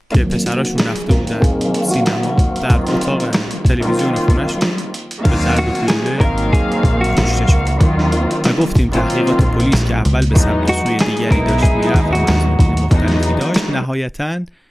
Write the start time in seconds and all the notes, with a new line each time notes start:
0.11 D#3 F#3 A#3 C4 F5, kick, closed hi-hat
0.31 closed hi-hat
0.46 F#4, closed hi-hat
0.65 closed hi-hat
0.78 G#4, snare, closed hi-hat
0.96 closed hi-hat
1.08 D#3 F#3 A#3 C4 A#4 F5, kick, snare, closed hi-hat
1.27 closed hi-hat
1.41 G#4, kick, closed hi-hat
1.61 closed hi-hat
1.74 closed hi-hat
1.91 F#4, closed hi-hat
2.06 snare, closed hi-hat
2.23 closed hi-hat
2.38 kick, closed hi-hat
2.56 closed hi-hat
2.67 D#3 F#3 A#3 C4 F4, kick, closed hi-hat
2.87 snare, closed hi-hat
3.01 closed hi-hat
3.20 closed hi-hat
3.33 snare, closed hi-hat
3.51 closed hi-hat
3.65 kick, closed hi-hat
3.81 D#3 F#3 A#3 C4 F4, closed hi-hat
3.99 closed hi-hat
4.16 closed hi-hat
4.28 kick, closed hi-hat
4.49 closed hi-hat
4.61 snare, closed hi-hat
4.78 closed hi-hat
4.94 closed hi-hat
5.11 closed hi-hat
5.22 D#2 D#3 F#3 A#3 C4 F5, kick, closed hi-hat, crash
5.57 F#4, closed hi-hat
5.75 closed hi-hat
5.88 G#4, snare, closed hi-hat
6.06 closed hi-hat
6.19 G#1 D#3 F#3 A#3 C4 A#4 F5, kick, closed hi-hat
6.38 closed hi-hat
6.53 G#4, kick, closed hi-hat
6.72 closed hi-hat
6.83 A#1, kick, closed hi-hat
7.01 F#4, closed hi-hat
7.17 A#1, snare, closed hi-hat
7.48 C#2, kick, closed hi-hat
7.67 closed hi-hat
7.78 D#2 D#3 F#3 A#3 C4 F4, kick, closed hi-hat
7.99 snare
8.12 closed hi-hat
8.31 closed hi-hat
8.44 snare, closed hi-hat
8.61 closed hi-hat
8.75 G#1, kick, closed hi-hat
8.92 D#3 F#3 A#3 C4 F4, closed hi-hat
9.10 closed hi-hat
9.27 closed hi-hat
9.39 A#1, kick, closed hi-hat
9.60 closed hi-hat
9.72 A#1, snare, closed hi-hat
10.05 C#2, closed hi-hat
10.22 closed hi-hat
10.34 E2 E3 F#3 G#3 B3 D#4, kick, closed hi-hat
10.68 F#4, closed hi-hat
10.86 closed hi-hat
10.99 G#4, snare, closed hi-hat
11.17 closed hi-hat
11.30 B1 F#3 G#3 B3 D#4 E4 A#4, kick, closed hi-hat
11.48 closed hi-hat
11.63 G#4, kick, closed hi-hat
11.82 closed hi-hat
11.94 D#2, kick, closed hi-hat
12.13 F#4, closed hi-hat
12.27 D#2, snare, closed hi-hat
12.59 D#2, kick, closed hi-hat
12.77 closed hi-hat
12.91 E2 E3 F#3 G#3 B3 D#4, kick, closed hi-hat
13.08 snare, closed hi-hat
13.23 closed hi-hat
13.41 closed hi-hat
13.54 snare, closed hi-hat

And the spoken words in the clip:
که پسراشون رفته بودن سینما در اتاق تلویزیون خونشون به ضرب گلوله کشته شدن. و گفتیم تحقیقات پلیس که اول به سمت و سوی دیگری داشت می‌رفت و مزنونین مختلفی داشت نهایتا